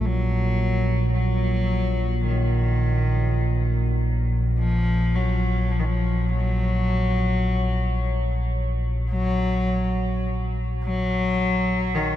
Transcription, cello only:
0.05 F#3
1.14 F#3
2.28 D#3
4.59 F3
5.15 F#3
5.72 F3
5.79 D#3
5.84 F3
6.29 F#3
9.09 F#3
10.84 F#3
11.95 D#3

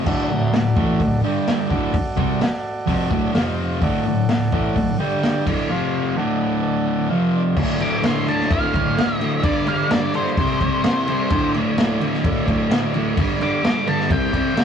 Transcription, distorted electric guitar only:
0.05 D2 A2 D3
0.30 D2 A2
0.53 D2 A2
0.76 A2 E3 A3
1.00 D2 A2
1.23 G2 D3 G3
1.70 D2 A2 D3
1.93 muted distorted electric guitar stroke
2.16 C3 G3 C4
2.86 F2 C3 F3
3.10 D2 A2 D3
3.34 F2 C3 F3
3.81 D2 A2 D3
4.06 D2 A2
4.29 D2 A2
4.52 A2 E3 A3
4.76 D2 A2
4.99 G2 D3 G3
5.46 D2 A2 D3
5.70 F2 C3 F3
6.17 D2 A2 D3
7.09 F2 C3 F3
7.57 D2 A2 D3
7.79 D2 A2 D3
8.03 D2 A2 D3
8.27 D2 A2 D3
8.50 D2 A2 D3
8.73 D2 A2 D3
8.97 D2 A2 D3
9.19 D2 A2 D3
9.42 G2 D3 G3
9.66 G2 D3 G3
9.90 G2 D3 G3
10.13 G2 D3 G3
10.37 C3 G3 C4
10.61 C3 G3 C4
10.85 C3 G3 C4
11.07 C3 G3 C4
11.30 D2 A2 D3
11.55 D2 A2 D3
11.77 D2 A2 D3
12.01 D2 A2 D3
12.24 D2 A2 D3
12.46 D2 A2 D3
12.70 D2 A2 D3
12.94 D2 A2 D3
13.16 G2 D3 G3
13.40 G2 D3 G3
13.63 G2 D3 G3
13.86 G2 D3 G3
14.10 C3 G3 C4
14.32 C3 G3 C4
14.54 C3 G3 C4

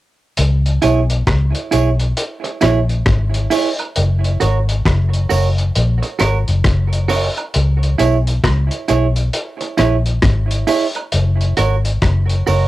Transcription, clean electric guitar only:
0.82 E4 G#4 C#5
1.71 E4 G#4 C#5
2.44 muted clean electric guitar stroke
2.61 E4 G#4 C#5
3.50 E4 G#4 C#5
4.40 F#4 A#4 C#5
5.29 F#4 A#4 C#5
6.03 muted clean electric guitar stroke
6.19 F#4 A#4 C#5
7.08 F#4 A#4 C#5
7.98 E4 G#4 C#5
8.88 E4 G#4 C#5
9.61 muted clean electric guitar stroke
9.77 E4 G#4 C#5
10.67 E4 G#4 C#5
11.57 F#4 A#4 C#5
12.47 F#4 A#4 C#5

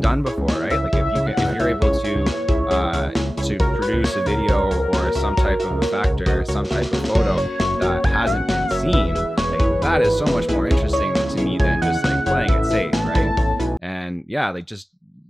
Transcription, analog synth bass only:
Already playing: C#2
0.38 C#2
0.71 C#2
0.93 C#2
1.15 C#2
1.37 C#2
1.60 C#2
1.82 C#2
2.15 C#2
2.49 C#2
2.71 C#2
2.93 C#2
3.15 C#2
3.38 C#2
3.60 C#2
3.93 C#2
4.26 C#2
4.48 C#2
4.71 C#2
4.93 C#2
5.15 C#2
5.37 C#2
5.71 C#2
6.04 C#2
6.26 C#2
6.49 C#2
6.71 C#2
6.93 C#2
7.15 F#1
7.60 F#1
7.82 E1
8.04 F#1
8.26 A#1
8.49 F#1
8.71 F#1
8.93 E1
9.38 E1
9.60 F#1
9.82 E1
10.04 G#1
10.26 E1
10.49 B1
10.71 C#2
11.15 C#2
11.37 B1
11.60 C#2
11.82 E2
12.04 C#2
12.26 F#1
12.48 A1
12.93 A1
13.15 G#1
13.37 A1
13.60 B1

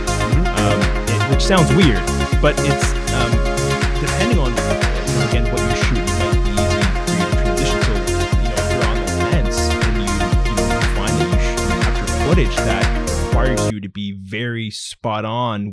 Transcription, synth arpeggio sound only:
0.07 F4 F5
0.20 F4 F5
0.32 F4 F5
0.45 F4 F5
0.57 F4 F5
0.70 F4 F5
0.82 F4 F5
0.95 F4 F5
1.07 F4 F5
1.20 F4 F5
1.32 F4 F5
1.45 F4 F5
1.57 F4 F5
1.70 F4 F5
1.82 F4 F5
1.95 F4 F5
2.07 F4 F5
2.20 F4 F5
2.32 F4 F5
2.45 F4 F5
2.57 F4 F5
2.70 F4 F5
2.82 F4 F5
2.95 F4 F5
3.07 F4 F5
3.20 F4 F5
3.32 F4 F5
3.45 F4 F5
3.57 F4 F5
3.70 F4 F5
3.82 F4 F5
3.95 F4 F5
4.07 F4 F5
4.20 F4 F5
4.32 F4 F5
4.45 F4 F5
4.57 F4 F5
4.70 G4 G5
4.82 F4 F5
4.95 F3 F4
5.20 F5 F6
5.32 F4 F5
5.45 F4 F5
5.57 F4 F5
5.70 F4 F5
5.82 F4 F5
5.95 F4 F5
6.07 F4 F5
6.20 F4 F5
6.32 F4 F5
6.45 F4 F5
6.57 F4 F5
6.70 F4 F5
6.82 F4 F5
6.95 F4 F5
7.07 F4 F5
7.20 F4 F5
7.32 F4 F5
7.45 F4 F5
7.57 F4 F5
7.70 F4 F5
7.82 F4 F5
7.95 F4 F5
8.07 F4 F5
8.20 F4 F5
8.32 F4 F5
8.45 F4 F5
8.57 F4 F5
8.70 F4 F5
8.82 F4 F5
8.95 F4 F5
9.07 F4 F5
9.20 F4 F5
9.32 F4 F5
9.45 F4 F5
9.57 F4 F5
9.70 F4 F5
9.82 F4 F5
9.95 F4 F5
10.07 F4 F5
10.20 F4 F5
10.32 F4 F5
10.45 F4 F5
10.57 F4 F5
10.70 F4 F5
10.82 F4 F5
10.95 F4 F5
11.07 F4 F5
11.20 F4 F5
11.32 F4 F5
11.45 F4 F5
11.57 F4 F5
11.70 F4 F5
11.82 F4 F5
11.95 F4 F5
12.07 F4 F5
12.20 F4 F5
12.32 F4 F5
12.45 F4 F5
12.57 F5 F6
12.70 F4 F5
12.95 D#4 D#5
13.07 C4 C5
13.32 F4 F5
13.45 F4 F5
13.57 F4 F5

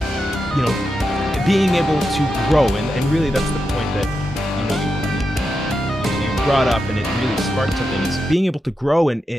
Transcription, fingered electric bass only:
0.00 C1
0.33 C1
0.67 C1
1.01 C1
1.34 C1
1.67 C1
2.01 C1
2.34 A1
2.68 G1
3.02 G1
3.35 G1
3.70 G1
4.03 G1
4.36 G1
4.69 G1
5.03 G1
5.37 C1
5.70 C1
6.04 C1
6.38 C1
6.71 C1
7.04 C1
7.37 C1
7.71 F1
8.04 F1

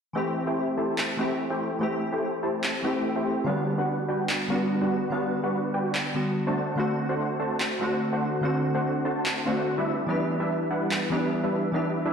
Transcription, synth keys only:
0.13 E3 A3 C4
0.17 G4
1.17 E3 A3 C4
1.21 G4
1.79 E3 A3 C4
1.83 G4
2.82 E3 A3 C4
2.86 G4
3.44 D3 G3 B3
4.48 D3 G3 B3
4.52 F#4
5.10 D3 G3 B3
6.14 D3 G3 B3 F#4
6.75 D3 A3 C4
6.79 F#4
7.79 D3 A3 C4
7.83 F#4
8.41 D3 A3 C4 F#4
9.45 D3 A3 C4 F#4
10.06 E3 B3 D4 G4
11.10 E3 B3 D4
11.14 G4
11.72 E3 B3 D4 G4

